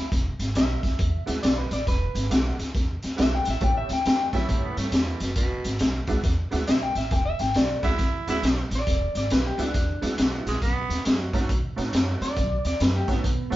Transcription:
0.12 upright bass E1, kick, snare, closed hi-hat
0.39 upright bass G#1, snare, closed hi-hat
0.55 upright bass B1, clean electric guitar E5, snare, closed hi-hat
0.83 upright bass C#2, kick, snare, closed hi-hat
0.99 upright bass E2, kick, closed hi-hat
1.26 upright bass D2, honky-tonk piano G#3 B3 D4 E4 F#4, snare, closed hi-hat
1.43 upright bass B1, clean electric guitar D5, snare, closed hi-hat
1.58 clean electric guitar B4
1.71 upright bass A1, clean electric guitar D5, snare, closed hi-hat
1.87 upright bass E1, clean electric guitar B4, kick, snare, closed hi-hat
2.15 upright bass G#1, snare, closed hi-hat
2.30 upright bass B1, honky-tonk piano G#3 B3 D4 E4 F#4, snare, closed hi-hat
2.59 upright bass C#2, snare, closed hi-hat
2.75 upright bass E2, kick, snare, closed hi-hat
3.03 upright bass D2, snare, closed hi-hat
3.16 upright bass B1, honky-tonk piano G#3 B3 D4 E4 F#4, clean electric guitar E5, snare, closed hi-hat
3.35 clean electric guitar G5
3.45 upright bass A1, snare, closed hi-hat
3.50 clean electric guitar E5
3.60 upright bass A1, honky-tonk piano A3 B3 C#4 E4 G4, clean electric guitar G5, kick, closed hi-hat
3.77 clean electric guitar E5
3.89 upright bass C#2, clean electric guitar G5, snare, closed hi-hat
4.05 upright bass E2, clean electric guitar G5, snare, closed hi-hat
4.33 upright bass F#2, honky-tonk piano A3 B3 C#4 E4 G4, tenor saxophone E4, kick, snare, closed hi-hat
4.49 upright bass A2, kick, closed hi-hat
4.64 tenor saxophone B3
4.77 upright bass G2, tenor saxophone A3, snare, closed hi-hat
4.92 upright bass E2, tenor saxophone G3, snare, closed hi-hat
5.07 tenor saxophone E3
5.20 upright bass F#1, tenor saxophone B2, snare, closed hi-hat
5.36 upright bass E1, tenor saxophone B2, kick, snare, closed hi-hat
5.64 upright bass G#1, snare, closed hi-hat
5.79 upright bass B1, snare, closed hi-hat
6.07 upright bass C#2, honky-tonk piano G#3 B3 D4 E4 F#4, kick, snare, closed hi-hat
6.24 upright bass E2, kick, snare, closed hi-hat
6.51 upright bass D2, honky-tonk piano G#3 B3 D4 E4 F#4, snare, closed hi-hat
6.67 upright bass B1, clean electric guitar E5, snare, closed hi-hat
6.83 clean electric guitar G5
6.95 upright bass A1, clean electric guitar E5, snare, closed hi-hat
7.11 upright bass E1, clean electric guitar G5, kick, snare, closed hi-hat
7.25 clean electric guitar E5
7.39 upright bass G#1, clean electric guitar G5, snare, closed hi-hat
7.54 upright bass B1, clean electric guitar D5, snare, closed hi-hat
7.82 upright bass C#2, honky-tonk piano G#3 B3 D4 E4 F#4, tenor saxophone E4, kick, snare, closed hi-hat
7.99 upright bass E2, kick, snare, closed hi-hat
8.27 upright bass D2, honky-tonk piano G#3 B3 D4 E4 F#4, tenor saxophone E4, snare, closed hi-hat
8.42 upright bass B1, snare, closed hi-hat
8.70 upright bass A1, snare, closed hi-hat
8.75 clean electric guitar D5
8.87 upright bass E1, kick, snare, closed hi-hat
9.15 upright bass G#1, clean electric guitar D5, snare, closed hi-hat
9.30 upright bass B1, clean electric guitar B4, snare, closed hi-hat
9.47 clean electric guitar G4
9.58 upright bass C#2, honky-tonk piano G#3 B3 D4 E4 F#4, clean electric guitar D4, snare, closed hi-hat
9.74 upright bass E2, kick, snare, closed hi-hat
10.01 upright bass D2, honky-tonk piano G#3 B3 D4 E4 F#4, snare, closed hi-hat
10.18 upright bass B1, snare, closed hi-hat
10.46 upright bass A#1, tenor saxophone G#3, snare, closed hi-hat
10.62 upright bass B1, tenor saxophone B3, kick, snare, closed hi-hat
10.89 upright bass D#2, snare, closed hi-hat
11.05 upright bass F#2, tenor saxophone G#3, snare, closed hi-hat
11.20 tenor saxophone F#3
11.33 upright bass G#2, tenor saxophone F#3, honky-tonk piano A3 B3 C#4 D#4 F#4, kick, snare, closed hi-hat
11.49 upright bass B2, kick, closed hi-hat
11.76 upright bass A2, honky-tonk piano A3 B3 C#4 D#4 F#4, snare, closed hi-hat
11.93 upright bass F#2, snare, closed hi-hat
12.21 upright bass E2, clean electric guitar D5, snare, closed hi-hat
12.36 upright bass B1, kick, snare, closed hi-hat
12.65 upright bass D#2, clean electric guitar D5, snare, closed hi-hat
12.80 upright bass F#2, clean electric guitar B4, snare, closed hi-hat
12.96 clean electric guitar G4
13.07 upright bass G#2, honky-tonk piano A3 B3 C#4 D#4 F#4, clean electric guitar B3, kick, snare, closed hi-hat
13.24 upright bass B2, kick, closed hi-hat
13.50 upright bass A2, honky-tonk piano A3 B3 C#4 D#4 F#4, closed hi-hat

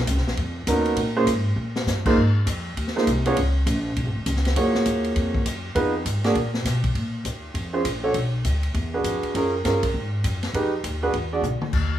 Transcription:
0.07 upright bass C#2, kick, hi-hat pedal, ride
0.17 upright bass B1, snare
0.27 upright bass A#1, snare
0.37 upright bass F2, kick, ride
0.67 upright bass D#2, grand piano B3 C#4 D#4 F#4 A#4, kick, hi-hat pedal, ride
0.85 ride
0.96 upright bass A#2, kick, ride
1.16 grand piano A#3 C#4 F4 G#4 C5
1.27 upright bass G#2, kick, hi-hat pedal, ride
1.56 upright bass A#2
1.76 snare
1.86 upright bass G2, snare, hi-hat pedal
2.06 grand piano A#3 D#4 F4 G#4 C5, kick, crash
2.17 upright bass G#2
2.46 upright bass F2, kick, hi-hat pedal, ride
2.77 upright bass D#2, kick, ride
2.87 snare
2.96 grand piano A#3 D#4 F4 G#4 C5, snare
3.07 upright bass C2, kick, hi-hat pedal, ride
3.25 grand piano B3 D4 F4 G#4 C#5, ride
3.37 upright bass C#2, kick, ride
3.66 upright bass A#1, kick, hi-hat pedal, ride
3.96 upright bass B1, kick, ride
4.06 upright bass G#1
4.15 upright bass F1
4.26 upright bass C#2, kick, hi-hat pedal, ride
4.36 snare
4.45 snare, ride
4.56 upright bass F#2, grand piano A#3 F4 F#4 G#4 C#5, kick, ride
4.74 muted upright bass stroke, snare
4.85 upright bass D#2, kick, hi-hat pedal, ride
5.04 ride
5.16 upright bass F2, kick, ride
5.34 kick
5.46 upright bass F#2, kick, hi-hat pedal, ride
5.75 upright bass F2, grand piano B3 D#4 F4 G#4 B4, kick, ride
6.05 upright bass G#2, kick, hi-hat pedal, ride
6.24 grand piano A#3 D4 F#4 G#4 D5, snare, ride
6.35 upright bass A#2, kick, ride
6.54 snare
6.65 upright bass B2, kick, snare, hi-hat pedal, ride
6.84 kick, ride
6.95 upright bass A#2, kick, ride
7.25 upright bass D#2, kick, hi-hat pedal, ride
7.54 upright bass F2, kick, ride
7.73 grand piano C#4 F4 G#4 C5
7.84 upright bass A#1, kick, hi-hat pedal, ride
8.03 grand piano D4 F#4 A4 C#5
8.14 upright bass B1, kick, ride
8.45 upright bass D2, kick, hi-hat pedal, ride
8.63 ride
8.74 upright bass E2, kick, ride
8.93 grand piano D4 F#4 G#4 B4
9.04 upright bass F2, kick, hi-hat pedal, ride
9.22 muted upright bass stroke, ride
9.34 upright bass F#2, grand piano C#4 F4 G#4 A#4, kick, ride
9.64 upright bass G2, grand piano C#4 F4 G#4 A#4, kick, snare, hi-hat pedal, ride
9.83 kick, ride
9.94 upright bass G#2, kick
10.24 upright bass F#2, kick, hi-hat pedal, ride
10.43 snare, ride
10.53 upright bass F2, grand piano D#4 G4 G#4 B4, kick, ride
10.84 upright bass D#2, kick, hi-hat pedal, ride
11.02 grand piano D4 F#4 G#4 B4
11.13 upright bass E2, kick, ride
11.33 grand piano D4 F#4 G#4 D5
11.41 upright bass B1, hi-hat pedal, mid tom
11.60 muted upright bass stroke, mid tom
11.73 upright bass D#2, kick, crash

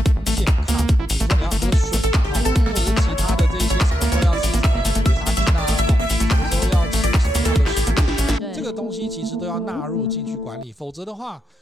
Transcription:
0.06 acid bass A3, kick, closed hi-hat, cabasa
0.16 analog synth bass A1
0.26 analog synth bass A1, acid bass A3, open hi-hat, cabasa
0.37 analog synth bass A1, closed hi-hat, cabasa
0.47 kick, clap, closed hi-hat, cabasa
0.58 analog synth bass D2
0.68 analog synth bass D2, acid bass A#3, open hi-hat, cabasa
0.79 analog synth bass D2, closed hi-hat, cabasa
0.88 acid bass A3, kick, closed hi-hat, cabasa
0.99 analog synth bass A1, acid bass E4
1.09 analog synth bass A1, open hi-hat, cabasa
1.20 analog synth bass A1, acid bass A3, closed hi-hat, cabasa
1.30 kick, clap, closed hi-hat, cabasa
1.41 analog synth bass G1, acid bass E4
1.51 analog synth bass G1, acid bass A3, open hi-hat, cabasa
1.62 analog synth bass G1, acid bass A#3, closed hi-hat, cabasa
1.72 acid bass A3, synth drone A3 E4, supersaw synth A4, kick, closed hi-hat, cabasa
1.83 analog synth bass A1
1.93 analog synth bass A1, acid bass A3, open hi-hat, cabasa
2.03 analog synth bass A1, supersaw synth A4, closed hi-hat, cabasa
2.14 acid bass A#3, kick, clap, closed hi-hat, cabasa
2.24 analog synth bass A1, supersaw synth G4
2.34 analog synth bass A1, acid bass A3, open hi-hat, cabasa
2.45 analog synth bass A1, supersaw synth A4, closed hi-hat, cabasa
2.56 acid bass A3, kick, closed hi-hat, cabasa
2.66 analog synth bass A1, acid bass A#3, supersaw synth A4
2.76 analog synth bass A1, open hi-hat, cabasa
2.87 analog synth bass A1, acid bass A3, closed hi-hat, cabasa
2.97 supersaw synth C#5, kick, clap, closed hi-hat, cabasa
3.08 analog synth bass A1, acid bass E4
3.18 analog synth bass G1, open hi-hat, cabasa
3.28 analog synth bass A1, acid bass A3, closed hi-hat, cabasa
3.39 acid bass A3, supersaw synth C#5, kick, closed hi-hat, cabasa
3.49 analog synth bass A1
3.60 analog synth bass A1, acid bass A3, open hi-hat, cabasa
3.70 analog synth bass A1, supersaw synth C#5, closed hi-hat, cabasa
3.81 kick, clap, closed hi-hat, cabasa
3.91 analog synth bass D2, supersaw synth A#4
4.01 analog synth bass D2, acid bass A#3, open hi-hat, cabasa
4.12 analog synth bass D2, supersaw synth C#5, closed hi-hat, cabasa
4.22 acid bass A3, kick, closed hi-hat, cabasa
4.33 analog synth bass A1, acid bass E4, supersaw synth D5
4.43 analog synth bass A1, open hi-hat, cabasa
4.54 analog synth bass A1, acid bass A#3, closed hi-hat, cabasa
4.64 supersaw synth E5, kick, clap, closed hi-hat, cabasa
4.74 analog synth bass G1, acid bass A#3
4.85 analog synth bass G1, acid bass A3, open hi-hat, cabasa
4.95 analog synth bass G1, acid bass A3, closed hi-hat, cabasa
5.06 acid bass A3, supersaw synth E5, kick, closed hi-hat, cabasa
5.16 analog synth bass A1
5.26 analog synth bass A1, acid bass A3, open hi-hat, cabasa
5.36 analog synth bass A1, supersaw synth E5, closed hi-hat, cabasa
5.47 acid bass A#3, kick, clap, closed hi-hat, cabasa
5.58 analog synth bass A1, supersaw synth D5
5.68 analog synth bass A1, acid bass A3, open hi-hat, cabasa
5.78 analog synth bass A1, supersaw synth E5, closed hi-hat, cabasa
5.89 acid bass A3, kick, closed hi-hat, cabasa
5.99 analog synth bass A1, acid bass A#3, supersaw synth E5
6.10 analog synth bass A1, open hi-hat, cabasa
6.20 analog synth bass A1, acid bass A3, closed hi-hat, cabasa
6.30 supersaw synth G5, kick, clap, closed hi-hat, cabasa
6.41 analog synth bass A1, acid bass E4
6.51 analog synth bass G1, open hi-hat, cabasa
6.62 analog synth bass A1, acid bass A3, closed hi-hat, cabasa
6.72 acid bass A3, supersaw synth D5, kick, closed hi-hat, cabasa
6.83 analog synth bass A1
6.93 analog synth bass A1, acid bass A3, open hi-hat, cabasa
7.04 analog synth bass A1, supersaw synth D5, closed hi-hat, cabasa
7.14 kick, clap, closed hi-hat, cabasa
7.24 analog synth bass D2, supersaw synth C#5
7.35 analog synth bass D2, acid bass A#3, open hi-hat, cabasa
7.45 analog synth bass D2, supersaw synth A4, closed hi-hat, cabasa
7.55 acid bass A3, kick, closed hi-hat, cabasa
7.66 analog synth bass A1, acid bass E4, supersaw synth G4, clap
7.77 analog synth bass A1, open hi-hat, cabasa
7.87 analog synth bass A1, acid bass A#3, closed hi-hat, cabasa
7.97 supersaw synth G4, kick, snare, clap, closed hi-hat, cabasa
8.08 analog synth bass A1, acid bass E4, snare
8.18 analog synth bass A1, acid bass C#4, open hi-hat, cabasa
8.28 analog synth bass A1, acid bass A3, snare, closed hi-hat, cabasa
8.39 acid bass A3, synth drone A3 E4
8.60 acid bass A3
8.81 acid bass A#3
9.01 acid bass A3
9.22 acid bass A3
9.33 acid bass A#3
9.54 acid bass A3
9.74 acid bass E4
9.95 acid bass A3
10.06 acid bass A3
10.26 acid bass A3

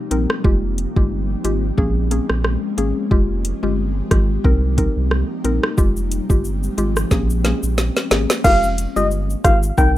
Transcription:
0.11 sub bass A#1, synth pluck C4 D#4 A#4, closed hi-hat
0.30 cross-stick
0.44 sub bass F1, synth pluck G#3 F4 G4, kick
0.78 closed hi-hat
0.96 sub bass G1, synth pluck G#3 F4 G4, kick
1.44 sub bass G#1, synth pluck G#3 F4 G4, closed hi-hat
1.78 sub bass A#1, synth pluck A#3 C#4 G#4, kick
2.11 synth pluck A#3 C#4 G#4, closed hi-hat
2.30 sub bass A#1, cross-stick
2.44 cross-stick
2.78 sub bass G#1, synth pluck A#3 C#4 G#4, closed hi-hat
3.11 sub bass F1, synth pluck G#3 F4 G4, kick
3.45 closed hi-hat
3.63 sub bass G1, synth pluck G#3 F4 G4
4.11 sub bass G#1, synth pluck G#3 F4 G4, kick, cross-stick, closed hi-hat
4.44 sub bass C2, synth pluck C4 D#4 A#4, kick
4.78 synth pluck C4 D#4 A#4, kick, closed hi-hat
4.97 sub bass C2
5.11 cross-stick
5.44 sub bass A#1, synth pluck C4 D#4 A#4, closed hi-hat
5.63 cross-stick
5.78 sub bass F1, synth pluck G#3 F4 G4, kick, shaker
5.97 shaker
6.12 closed hi-hat, shaker
6.30 sub bass G1, synth pluck G#3 F4 G4, kick, shaker
6.45 shaker
6.63 shaker
6.78 sub bass G#1, synth pluck G#3 F4 G4, closed hi-hat, shaker
6.96 cross-stick, shaker
7.11 sub bass A#1, synth pluck A#3 C#4 G#4, kick, snare, shaker
7.30 shaker
7.44 synth pluck A#3 C#4 G#4, snare, closed hi-hat, shaker
7.63 sub bass A#1, shaker
7.78 snare, shaker
7.97 snare, shaker
8.11 sub bass G#1, synth pluck A#3 C#4 G#4, snare, closed hi-hat, shaker
8.30 snare, shaker
8.44 sub bass F1, synth pluck G#3 F4 G4, soft synth lead F5, kick, crash, high bongo, shaker
8.63 shaker
8.78 closed hi-hat, shaker
8.96 sub bass G1, synth pluck G#3 F4 G4, soft synth lead D#5, shaker
9.11 shaker
9.30 shaker
9.44 sub bass G#1, synth pluck G#3 F4 G4, soft synth lead F5, kick, cross-stick, closed hi-hat, high bongo, shaker
9.63 shaker
9.78 sub bass C2, synth pluck C4 D#4 A#4, soft synth lead G5, kick, high bongo, shaker

